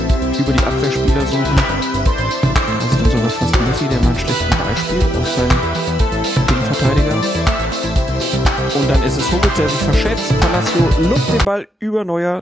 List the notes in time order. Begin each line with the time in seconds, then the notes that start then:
Already playing: C4 E5 E6
0.09 E4 G4 C5 E5 G5, kick, closed hi-hat, tambourine
0.22 C2, closed hi-hat
0.33 closed hi-hat, tambourine
0.46 C2, closed hi-hat, tambourine
0.58 G4, kick, clap, closed hi-hat, tambourine
0.71 C2, closed hi-hat
0.84 closed hi-hat, tambourine
0.95 C2, closed hi-hat, tambourine
1.08 A4, kick, closed hi-hat, tambourine
1.20 C2, closed hi-hat
1.31 C4 E4 G4 B4 E5, closed hi-hat, tambourine
1.45 C2, closed hi-hat, tambourine
1.57 kick, clap, closed hi-hat, tambourine
1.69 G1, closed hi-hat
1.82 closed hi-hat, tambourine
1.94 G1, closed hi-hat, tambourine
2.06 D4 E4 A4 C5 D5 A5, kick, closed hi-hat, tambourine
2.18 A1, closed hi-hat
2.31 closed hi-hat, tambourine
2.43 A1, closed hi-hat, high tom, tambourine
2.55 C5, kick, clap, closed hi-hat, tambourine
2.68 A2, closed hi-hat
2.80 closed hi-hat, tambourine
2.92 A1, closed hi-hat, high tom, tambourine
3.04 A4, kick, closed hi-hat, tambourine
3.17 A2, closed hi-hat
3.29 closed hi-hat, tambourine
3.41 E2 D4 E4 A4 D5, closed hi-hat, tambourine
3.53 D4 E4 F#4 A4 C5, kick, clap, closed hi-hat, tambourine
3.66 A1, closed hi-hat
3.78 D4 E4 A4 E5, closed hi-hat, tambourine
3.91 A1, closed hi-hat, tambourine
4.03 E3 E4 G4 B4 E5 G5, kick, closed hi-hat, tambourine
4.14 E1, closed hi-hat
4.28 D3 B4, open hi-hat, tambourine
4.39 E1 B3, closed hi-hat, tambourine
4.52 E3, kick, clap, closed hi-hat
4.65 E1, closed hi-hat
4.77 E3, open hi-hat, tambourine
4.89 E1 B3, closed hi-hat, tambourine
5.00 E3 G4, kick, closed hi-hat, tambourine
5.14 E1, closed hi-hat
5.25 D3 E4 G4 B4 E5, open hi-hat, tambourine
5.38 E1 B3, closed hi-hat, tambourine
5.50 E3, kick, clap, closed hi-hat
5.63 E2, closed hi-hat
5.75 E3, open hi-hat, tambourine
5.87 E2 B3, closed hi-hat, tambourine
5.99 A3 E4 A4 C5 E5 A5, kick, closed hi-hat, tambourine
6.12 A1, closed hi-hat
6.24 G3 A4, open hi-hat, tambourine
6.36 A1 E4, closed hi-hat, high tom, tambourine
6.49 A3 C5, kick, clap, closed hi-hat, tambourine
6.60 A2, closed hi-hat
6.73 A3 C5, open hi-hat, tambourine
6.85 A1 E4, closed hi-hat, high tom, tambourine
6.98 A3 D5, kick, closed hi-hat, tambourine
7.10 A2, closed hi-hat
7.22 G3 E4 A4 C5 E5, open hi-hat, tambourine
7.35 E2 E4, closed hi-hat, tambourine
7.47 A3 E5, kick, clap, closed hi-hat
7.59 A1, closed hi-hat
7.72 A3, open hi-hat, tambourine
7.83 A1 E4, closed hi-hat, tambourine
7.96 C3 E4 G4 C5 E5 G5, kick, closed hi-hat, tambourine
8.08 C2, closed hi-hat
8.20 B2, open hi-hat, tambourine
8.33 C2 G3, closed hi-hat, tambourine
8.45 C3 G4, kick, clap, closed hi-hat, tambourine
8.58 C2, closed hi-hat
8.69 C3, open hi-hat, tambourine
8.82 C2 G3, closed hi-hat, tambourine
8.94 C3 A4, kick, closed hi-hat, tambourine
9.07 C2, closed hi-hat
9.19 B2 E4 G4 B4 C5 E5, open hi-hat, tambourine
9.31 C2 G3, closed hi-hat, tambourine
9.43 C3 C5, kick, clap, closed hi-hat, tambourine
9.56 G1, closed hi-hat
9.68 C3, open hi-hat, tambourine
9.80 G1 G3, closed hi-hat, tambourine
9.93 A3 D4 E4 A4 D5 A5 E6, kick, closed hi-hat, tambourine
10.05 A1, closed hi-hat
10.17 G3 A4, open hi-hat, tambourine
10.30 A1 E4, closed hi-hat, high tom, tambourine
10.42 A3, kick, clap, closed hi-hat, tambourine
10.54 A2, clap, closed hi-hat
10.66 A3 B4, clap, open hi-hat, tambourine
10.79 A1 E4, closed hi-hat, high tom, tambourine
10.91 B2 B4 D#5 F#5 D#6, kick, closed hi-hat, tambourine
11.03 B1, closed hi-hat
11.15 A2, open hi-hat, high tom, tambourine
11.28 D#2 F#3 D#4 F#4 B4 D#5, closed hi-hat, tambourine
11.40 B2 D#4 F#4 B4 D#5, kick, clap, closed hi-hat, tambourine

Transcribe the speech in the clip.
über die Abwehrspieler suchen. Da ist es dann sogar fast Messi, der mal einen schlechten Ball spielt auf seinen Innenverteidiger. Und dann ist es Hummels, der sich verschätzt. Palacio lupft den Ball über Neuer.